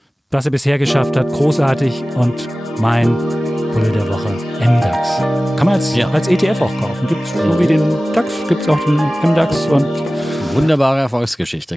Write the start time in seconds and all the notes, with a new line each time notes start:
0.85 D#3 G3 A#3 D#4 F4 G4 A#4 D5, shaker
0.90 D5
1.03 shaker
1.14 shaker
1.29 shaker
1.42 shaker
1.57 shaker
1.68 shaker
1.83 shaker
1.96 shaker
2.11 shaker
2.23 shaker
2.38 shaker
2.49 shaker
2.65 shaker
2.77 shaker
2.92 shaker
3.02 D#3 A#3 F4 G4, shaker
3.07 A#4
3.19 shaker
3.30 shaker
3.46 shaker
3.58 shaker
3.73 shaker
3.84 shaker
4.00 shaker
4.12 shaker
4.27 shaker
4.39 shaker
4.54 shaker
4.66 D5 F5, shaker
4.81 D#5 G5, shaker
4.93 G5 A#5, shaker
5.09 D#5 G5, shaker
5.18 C3 G3 C4 D#4 A#4, shaker
5.23 D5
5.36 shaker
5.47 shaker
5.62 shaker
5.74 shaker
5.89 shaker
6.00 shaker
6.16 shaker
6.28 shaker
6.43 shaker
6.55 shaker
6.70 shaker
6.82 shaker
6.98 shaker
7.09 shaker
7.25 shaker
7.34 G#3 D#4 G4 A#4 C5, shaker
7.39 D5
7.52 shaker
7.63 shaker
7.78 shaker
7.90 shaker
8.06 shaker
8.16 shaker
8.32 shaker
8.45 shaker
8.60 shaker
8.71 C6, shaker
8.87 shaker
8.98 G#5, shaker
9.14 shaker
9.25 D#5, shaker
9.41 shaker
9.50 D#3 G3 A#3 D#4 F4 G4, low conga, shaker
9.55 D5
9.68 low bongo, shaker
9.79 low bongo, shaker
9.94 shaker
10.06 high bongo, shaker
10.22 shaker
10.33 shaker
10.48 shaker
10.60 low conga, shaker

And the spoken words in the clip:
was er bisher geschafft hat, großartig und mein Bulle der Woche, MDAX. Kann man als, ja. als ETF auch kaufen. Gibt es so mhm. wie den DAX, gibt es auch den MDAX und. Wunderbare Erfolgsgeschichte.